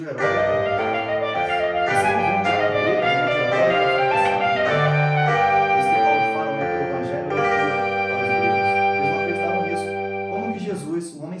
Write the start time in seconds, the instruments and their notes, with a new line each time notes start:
0.18 harpsichord D4 G4 A#4
0.23 harpsichord G2, bassoon G2, recorder D5, violin D5
0.37 recorder D#5, violin D#5
0.66 violin F5, recorder F5
0.78 bassoon A2, harpsichord A2, recorder G5, violin G5
0.94 violin F5, recorder F5
1.07 recorder D#5, violin D#5
1.20 recorder D5, violin D5
1.34 bassoon F2, harpsichord F2, recorder G5, violin G5
1.48 recorder F5, violin F5
1.60 recorder D#5, violin D#5
1.74 recorder F5, violin F5
1.87 harpsichord D4 G4 B4, recorder G5, violin G5
1.91 harpsichord G2, bassoon G2
2.03 recorder G#5, violin G#5
2.17 recorder G5, violin G5
2.43 bassoon G#2, harpsichord G#2, recorder F5, violin F5
2.59 recorder D#5, violin D#5
2.73 violin D5, recorder D5
2.86 recorder D#5, violin D#5
3.01 bassoon B2, harpsichord B2, recorder F5, violin F5
3.28 recorder D5, violin D5
3.52 harpsichord C4 G4 C5, violin D#5
3.56 harpsichord C3, bassoon C3, recorder D#5
3.70 violin F5, recorder F5
3.98 violin G5, recorder G5
4.11 harpsichord G2, bassoon G2, recorder A5, violin A5
4.25 violin G5, recorder G5
4.41 violin F5, recorder F5
4.56 violin D#5, recorder D#5
4.65 harpsichord C4 F#4 A4
4.69 harpsichord D3, bassoon D3, recorder D5, violin D5
4.86 recorder G5, violin G5
5.17 violin F#5, recorder F#5
5.26 harpsichord A#3 G4 A#4
5.31 bassoon G2, harpsichord G2, recorder G5, violin G5
5.95 bassoon A2, harpsichord A2
6.61 bassoon F2, harpsichord F2
7.30 bassoon G2, harpsichord G3, recorder G5, violin G5
7.37 harpsichord A#3
7.44 harpsichord G4
7.52 harpsichord A#4
7.59 harpsichord G5